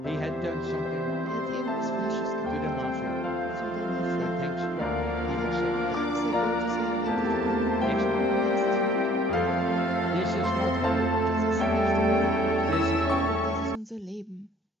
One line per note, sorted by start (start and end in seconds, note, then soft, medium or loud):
0.04 2.41 E2 medium
0.04 0.74 E2 soft
0.04 1.24 E3 medium
0.04 2.42 G3 soft
0.04 0.24 G3 soft
0.04 2.42 C4 soft
0.04 0.25 C4 soft
0.04 0.65 G4 soft
0.04 0.24 C5 soft
0.04 2.42 C5 medium
0.04 4.78 C5 soft
0.04 1.23 E5 medium
0.04 1.24 E5 medium
0.04 1.29 E5 medium
0.26 0.47 C4 soft
0.26 0.59 C5 soft
0.46 0.79 C4 soft
0.46 0.68 E4 soft
0.66 0.99 G4 soft
0.66 0.88 G4 soft
0.85 1.19 C5 soft
0.90 1.09 E4 soft
1.06 1.39 C4 soft
1.11 1.29 C4 soft
1.25 1.67 C4 medium
1.25 1.58 G4 soft
1.25 1.64 C6 medium
1.25 1.69 C6 medium
1.25 1.68 C6 medium
1.30 1.49 G3 soft
1.46 1.68 C4 soft
1.46 1.67 C5 soft
1.66 2.45 A3 medium
1.66 1.88 E4 soft
1.66 1.98 G4 soft
1.66 1.84 C5 soft
1.66 2.42 E5 soft
1.66 2.46 A5 medium
1.66 2.42 A5 medium
1.66 2.46 A5 medium
1.86 2.06 G4 soft
1.86 2.18 C5 soft
2.05 2.26 E4 soft
2.05 2.37 G4 soft
2.25 2.45 C4 soft
2.25 2.45 C5 soft
2.44 4.76 D#2 medium
2.44 3.11 D#2 soft
2.44 3.22 G3 medium
2.44 3.22 G3 soft
2.44 3.22 A3 medium
2.44 2.64 C4 soft
2.44 3.23 C4 soft
2.44 3.23 C5 soft
2.44 3.20 G5 medium
2.44 3.29 G5 medium
2.50 3.25 G5 soft
2.65 2.85 D#4 soft
2.65 2.97 A4 soft
2.84 3.16 C4 soft
2.84 3.04 F4 soft
3.04 3.36 F4 soft
3.04 3.24 A4 soft
3.22 4.79 F3 medium
3.22 4.77 A3 medium
3.22 4.77 C4 medium
3.22 3.44 F4 soft
3.22 3.55 A4 soft
3.22 4.81 C5 medium
3.22 4.77 C5 soft
3.22 4.77 F5 medium
3.22 4.79 F5 medium
3.27 4.81 F5 medium
3.43 3.75 C4 soft
3.43 3.63 D#4 soft
3.63 3.83 C4 soft
3.63 3.94 F4 soft
3.81 4.02 D#4 soft
3.81 4.13 A4 soft
4.02 4.34 F4 soft
4.02 4.22 F4 soft
4.21 4.53 A4 soft
4.21 4.42 A4 soft
4.41 4.61 F4 soft
4.41 4.73 F4 soft
4.62 4.81 D#4 soft
4.62 4.81 A4 soft
4.80 5.44 D2 medium
4.80 7.03 D2 medium
4.80 5.92 F3 medium
4.80 6.29 A#3 medium
4.80 5.93 A#3 medium
4.80 6.16 D4 medium
4.80 6.16 A#4 medium
4.80 4.98 A#4 medium
4.80 7.03 D5 medium
4.80 5.91 D5 soft
4.80 5.91 F5 medium
4.80 5.92 F5 medium
4.80 5.97 F5 medium
4.99 5.19 D4 soft
4.99 5.30 A#4 medium
5.17 5.48 A#3 medium
5.17 5.37 F4 soft
5.37 5.68 F4 medium
5.37 5.57 A#4 soft
5.57 5.76 F4 medium
5.57 5.88 A#4 medium
5.75 6.06 A#3 soft
5.75 5.95 D4 medium
5.94 6.14 A#3 medium
5.94 6.33 D4 medium
5.94 6.32 D4 medium
5.94 6.26 F4 medium
5.94 6.30 D6 medium
5.94 6.33 D6 medium
5.94 6.34 D6 medium
6.15 6.34 D4 medium
6.15 6.44 A#4 medium
6.31 7.07 A#3 medium
6.31 6.80 A#3 medium
6.31 7.07 A#3 medium
6.31 6.80 D4 medium
6.31 6.52 F4 medium
6.31 6.63 F4 medium
6.31 6.80 A#4 medium
6.31 7.04 D5 medium
6.31 7.04 F5 medium
6.31 7.03 A#5 medium
6.31 7.07 A#5 medium
6.31 6.81 A#5 medium
6.51 6.81 A#4 medium
6.51 6.71 A#4 medium
6.70 7.00 F4 medium
6.70 6.89 F4 medium
6.89 7.07 D4 soft
6.89 7.09 A#4 medium
7.06 7.70 E2 medium
7.06 9.29 E2 medium
7.06 7.82 A3 medium
7.06 7.81 A3 medium
7.06 7.25 A#3 medium
7.06 7.79 A#3 medium
7.06 7.79 C4 medium
7.06 7.78 G4 medium
7.06 9.31 C5 medium
7.06 7.78 A5 medium
7.06 7.79 A5 medium
7.06 7.81 A5 medium
7.24 7.45 C4 medium
7.24 7.56 G4 medium
7.45 7.76 A#3 medium
7.45 7.64 E4 medium
7.63 7.95 C4 medium
7.63 7.83 G4 medium
7.81 9.33 G3 medium
7.81 9.16 G3 medium
7.81 9.30 A#3 medium
7.81 9.29 C4 medium
7.81 8.01 E4 medium
7.81 9.30 G4 medium
7.81 8.13 G4 medium
7.81 9.29 C5 medium
7.81 9.29 E5 medium
7.81 9.28 G5 medium
7.81 9.33 G5 medium
7.81 9.30 G5 medium
8.00 8.31 A#3 medium
8.00 8.20 C4 medium
8.20 8.38 A#3 medium
8.20 8.50 C4 medium
8.37 8.57 C4 medium
8.37 8.68 G4 medium
8.56 8.88 C4 medium
8.56 8.75 E4 medium
8.74 8.94 G4 medium
8.74 9.06 G4 medium
8.94 9.25 C4 medium
8.94 9.13 E4 medium
9.13 9.33 C4 medium
9.13 9.32 G4 medium
9.29 11.54 F2 medium
9.29 10.43 F3 medium
9.29 11.55 C5 medium
9.29 10.47 F5 medium
9.29 10.46 F5 medium
9.33 11.56 F2 medium
9.33 10.44 F3 medium
9.33 13.75 A3 medium
9.33 11.63 C4 medium
9.33 13.67 A4 medium
9.33 13.75 A4 medium
9.33 9.46 A4 medium
9.33 10.43 C5 medium
9.33 10.42 F5 medium
9.47 9.80 A4 medium
9.67 9.99 A3 medium
9.86 10.18 C4 medium
10.04 10.36 A4 medium
10.24 10.56 A3 medium
10.44 10.75 C4 medium
10.44 10.83 C4 medium
10.44 10.84 C4 medium
10.44 10.80 C6 medium
10.44 10.86 C6 medium
10.44 10.83 C6 medium
10.62 10.94 A4 medium
10.81 11.59 A3 medium
10.81 11.60 A3 medium
10.81 11.13 C4 medium
10.81 11.56 C5 medium
10.81 11.60 A5 medium
10.81 11.56 A5 medium
10.81 11.62 A5 medium
10.85 11.56 F5 medium
11.00 11.32 A4 medium
11.20 11.51 C4 medium
11.38 11.58 A4 medium
11.57 13.75 E2 medium
11.57 12.67 G3 loud
11.57 12.68 G3 medium
11.57 13.67 C#4 medium
11.57 13.75 C#5 medium
11.57 12.69 G5 medium
11.57 12.70 G5 medium
11.57 12.66 G5 medium
11.61 12.67 C#5 medium
11.61 12.67 E5 medium
11.77 12.07 A4 medium
11.97 12.26 A3 medium
12.16 12.45 C#4 medium
12.34 12.63 A4 medium
12.51 12.81 A3 medium
12.68 12.99 C#4 medium
12.68 13.07 E4 medium
12.68 13.07 E6 medium
12.68 13.11 E6 medium
12.73 13.06 E6 medium
12.88 13.19 A4 medium
13.06 13.75 C#4 medium
13.06 13.38 C#4 medium
13.06 13.75 C#4 medium
13.06 13.75 C#6 medium
13.06 13.58 C#6 medium
13.06 13.75 C#6 medium
13.11 13.75 G5 medium
13.11 13.75 A5 medium
13.28 13.58 A4 medium
13.46 13.75 C#4 medium
13.65 13.75 A4 medium